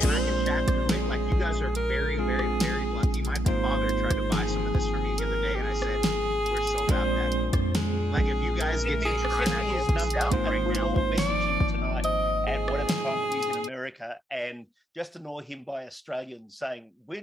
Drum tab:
CC |x-------------------------------|--------------------------------|--------------------------------|--------------------------------|
HH |x---x-x-x-------x-------x---xxxx|x---x-x-x-------x-------x---xxxx|x---x-x-x-------x-------x---xxxx|x---x---x-------x-------x---xxxx|
SD |------r-o-------------r-o-------|------r-o-------------r-o-------|------r-o-------------r-o-------|--------o-------------r-o-------|
BD |o-----o-----o---------------o---|o-----o-----o-------------------|o-----o-----o---------------o---|o-----o-----o-------------------|